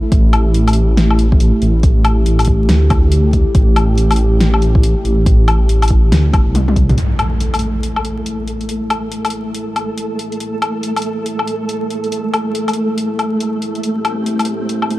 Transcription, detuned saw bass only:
0.12 1.52 A1 loud
1.62 2.25 A1 loud
2.26 2.68 A1 loud
2.69 3.45 D2 loud
3.55 4.95 A1 loud
5.05 5.68 A1 loud
5.69 6.11 A1 loud
6.12 6.35 D2 loud
6.33 6.48 G1 medium
6.46 6.96 C2 medium

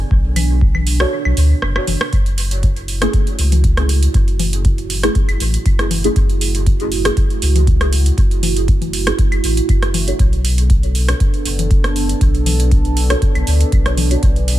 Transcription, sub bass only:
0.11 1.05 B1 loud
1.25 1.33 B1 loud
1.37 1.53 D2 loud
1.62 1.78 F#1 medium
1.87 1.96 F#1 medium
2.13 3.06 F#1 loud
3.39 4.07 C#2 loud
4.14 5.08 F#1 loud
5.29 5.36 F#1 loud
5.40 5.57 A1 loud
5.66 6.09 F#1 medium
6.16 7.10 F#1 loud
7.42 8.10 C#2 loud
8.18 9.11 F#1 medium
9.32 9.39 F#1 loud
9.44 9.60 A1 loud
9.69 10.12 F#1 medium
10.19 11.13 B1 loud
11.45 12.14 F#1 loud
12.21 13.15 B1 loud
13.35 13.43 B1 loud
13.47 13.63 D2 loud
13.72 14.16 B1 medium
14.23 14.58 B1 loud

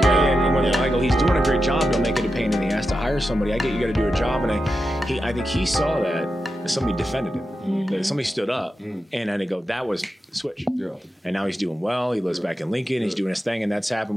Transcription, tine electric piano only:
0.03 0.91 F3 loud
0.03 0.91 C4 medium
0.03 0.91 G4 loud
0.03 0.91 G#4 medium
0.03 0.92 D#5 loud
1.10 1.24 F3 medium
1.10 1.25 C4 medium
1.10 1.25 G4 medium
1.10 1.25 G#4 medium
1.10 1.25 D#5 medium
1.28 2.45 F3 medium
1.28 2.46 C4 medium
1.28 2.46 G4 medium
1.28 2.46 G#4 medium
1.28 2.46 C5 medium
3.95 4.10 D#3 medium
3.95 4.10 C#4 medium
3.95 4.10 F4 medium
3.95 4.11 G#4 medium
3.95 4.11 D#5 medium
4.13 4.57 D#3 medium
4.13 4.57 C#4 medium
4.13 4.58 F4 medium
4.13 4.58 G#4 medium
4.13 4.58 C5 medium
4.32 4.49 G5 medium
4.32 4.48 A#5 medium
4.50 4.67 C6 medium
4.50 4.66 D#6 medium
4.68 4.85 G#5 medium
4.68 4.84 C6 medium
4.86 5.19 G5 medium
4.86 5.19 A#5 medium
5.38 5.67 F#3 medium
5.38 5.68 C#4 medium
5.38 5.68 G#4 medium
5.38 5.68 A4 medium
5.38 5.68 E5 medium
5.74 6.62 F3 loud
5.74 6.62 C4 loud
5.74 6.63 G4 loud
5.74 6.63 G#4 loud
5.74 6.63 D#5 loud
6.81 6.96 F3 medium
6.81 6.96 C4 medium
6.81 6.96 G4 medium
6.81 6.96 G#4 medium
6.81 6.97 D#5 medium
6.99 8.16 F3 medium
6.99 8.17 C4 medium
6.99 7.53 G4 medium
6.99 7.53 G#4 medium
6.99 7.53 D#5 medium
7.71 7.88 G5 soft
7.71 7.88 A#5 medium
7.89 8.06 F5 medium
7.89 8.06 G#5 medium
8.07 8.23 F5 medium
8.25 8.42 C5 medium
8.25 8.41 D#5 medium
8.43 8.76 G#4 soft
8.43 8.76 C5 medium
9.67 9.82 D#3 medium
9.67 9.82 C#4 medium
9.67 9.82 F4 medium
9.67 9.82 G#4 medium
9.67 9.82 D#5 medium
9.85 10.29 D#3 medium
9.85 10.29 C#4 medium
9.85 10.29 F4 medium
9.85 10.29 G#4 medium
9.85 10.30 D#5 medium
10.38 10.74 D#3 medium
10.38 10.74 C#4 medium
10.38 10.74 F4 medium
10.38 10.74 G#4 medium
10.38 10.75 A#4 medium
11.10 11.39 F#3 medium
11.10 11.39 C#4 medium
11.10 11.39 G#4 medium
11.10 11.40 A4 medium
11.10 11.40 E5 medium

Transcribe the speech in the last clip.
Right. And and when Yeah. I go, he's doing a great job. Don't make it a pain in the ass to hire somebody. I get you mm-hmm. got to do a job, and I he I think he saw that. That Somebody defended him. That somebody stood up, and then they go, "That was switch." Yeah. And now he's doing well. He lives back in Lincoln. He's doing his thing, and that's happened.